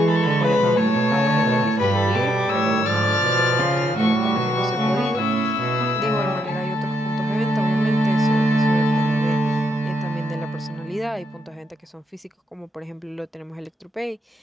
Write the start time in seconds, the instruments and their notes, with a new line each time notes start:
Already playing: cello E3, viola G#3
0.07 violin A4 B5
0.15 violin C#6
0.23 cello D3, violin B5
0.31 violin C#6
0.39 cello C#3, violin B4 B5
0.60 cello B2
0.76 cello A2, viola A3, violin C#5 A5
0.94 cello B2
1.11 cello C#3
1.28 cello D3
1.46 cello B2
1.63 cello A2
1.79 cello G2, viola G3, violin B4 B5
1.97 violin A4
2.14 cello B2, violin D6
2.49 cello A2, violin C#5 E6
2.85 cello G#2, viola F3, violin D5 F6
3.22 cello B2
3.59 cello C#3, violin F4
3.97 cello A2, viola A3, violin F#4 C#6
4.17 viola G3
4.36 cello B2, viola F#3
4.56 viola G3
4.76 cello C#3, viola A3
4.96 viola B3
5.17 cello A2, viola C#4, violin E4 E6
5.59 cello B2
5.80 viola B3
6.02 cello C#3, viola A3
6.24 viola G3
6.46 cello D3, viola A3, violin A4 A5